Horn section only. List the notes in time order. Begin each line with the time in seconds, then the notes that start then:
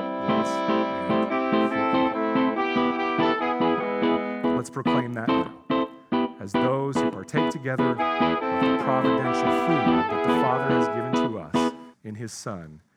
Already playing: G3 C4 E4
1.30 C4 E4 G4
1.70 C4 E4 A4
2.14 A3 C4 E4
2.56 B3 E4 G4
2.98 G4
3.21 A4
3.40 B3 E4 G#4
3.62 G#4
3.80 G#3 B3 E4
7.98 B3 E4 G#4
8.40 C4 E4 A4
8.82 A3 C4 E4
9.24 B3 E4 G4
9.68 G4
9.92 A4
10.08 B3 E4 G#4
10.33 A4
10.49 E4 G#4 B4